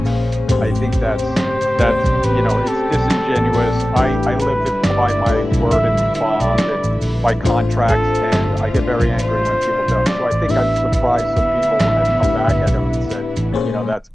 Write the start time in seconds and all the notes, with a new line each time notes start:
Already playing: A#2 C#3 G#3 A#3 C#4 G#4 C5 G#5
0.05 A#1 F5, open hi-hat, maracas
0.32 closed hi-hat, maracas
0.48 A1 A2 A3 C4 G4 C5, kick, closed hi-hat, maracas
0.75 closed hi-hat, maracas
0.92 C5, kick, closed hi-hat, maracas
1.19 closed hi-hat, maracas
1.36 G1, finger snap, snare, closed hi-hat, maracas
1.61 closed hi-hat, maracas
1.78 A2 A3 B3 G4 D5, kick, closed hi-hat, maracas
1.86 C4
2.04 B1, kick, closed hi-hat, maracas
2.23 A1 B4, closed hi-hat, maracas
2.49 closed hi-hat, maracas
2.66 A4, closed hi-hat, maracas
2.92 B1, closed hi-hat, maracas
3.10 finger snap, snare, closed hi-hat, maracas
3.35 A1, maracas
3.53 A#1 A2 A3 C4 G4 D5, open hi-hat, maracas
3.80 closed hi-hat, maracas
3.96 A1 A2 D3 G3 A3 D4 E4 F#4 G4 B4, kick, closed hi-hat, maracas
4.05 G4
4.23 closed hi-hat, maracas
4.40 B4, closed hi-hat, maracas
4.66 closed hi-hat, maracas
4.84 G1 D5, finger snap, snare, closed hi-hat, maracas
5.08 closed hi-hat, maracas
5.26 A2 A3 D4 F4 A4, kick, closed hi-hat, maracas
5.35 G4
5.52 B1, kick, closed hi-hat, maracas
5.71 A1 E5, kick, closed hi-hat, maracas
5.97 closed hi-hat, maracas
6.14 E5, closed hi-hat, maracas
6.40 B1 D5, closed hi-hat, maracas
6.58 finger snap, snare, closed hi-hat, maracas
6.84 A1, maracas
7.01 A#1, open hi-hat, maracas
7.28 closed hi-hat, maracas
7.43 A1 A2 C3 A3 D4 F4 C5, kick, closed hi-hat, maracas
7.71 closed hi-hat, maracas
7.88 A4, kick, closed hi-hat, maracas
8.15 closed hi-hat, maracas
8.32 G1, finger snap, snare, closed hi-hat, maracas
8.57 closed hi-hat, maracas
8.74 A2 A3 D4 F4 D5, kick, closed hi-hat, maracas
9.00 B1, kick, closed hi-hat, maracas
9.19 A1 C5, closed hi-hat, maracas
9.45 closed hi-hat, maracas
9.61 closed hi-hat, maracas
9.88 B1, closed hi-hat, maracas
10.06 D5, finger snap, snare, closed hi-hat, maracas
10.31 A1, maracas
10.47 A1 A2 D3 A3 B3 D4 E4 G4 B4 E5, open hi-hat, maracas
10.76 closed hi-hat, maracas
10.92 E5, kick, closed hi-hat, maracas
11.18 closed hi-hat, maracas
11.36 kick, closed hi-hat, maracas
11.62 closed hi-hat, maracas
11.80 A1, finger snap, snare, closed hi-hat, maracas
12.05 snare, closed hi-hat, maracas
12.22 A2 A3 D4 E4 G4 B4, kick, closed hi-hat, maracas
12.48 G1, kick, snare, closed hi-hat, maracas
12.67 B1, kick, closed hi-hat, maracas
12.93 closed hi-hat, maracas
13.09 muted fingered electric bass stroke, closed hi-hat, maracas
13.36 A1, closed hi-hat, maracas
13.52 A#2 C#3 G#3 A#3 C4 C#4 G#4 C5 C#5
13.61 C#4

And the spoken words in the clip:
you. Mm-hmm. I think that's that's yeah. you know it's disingenuous. I I live it by my word and bond and by contracts, and I get very angry when people don't. So I think I've surprised some people when I've come back at them and said, you know, that's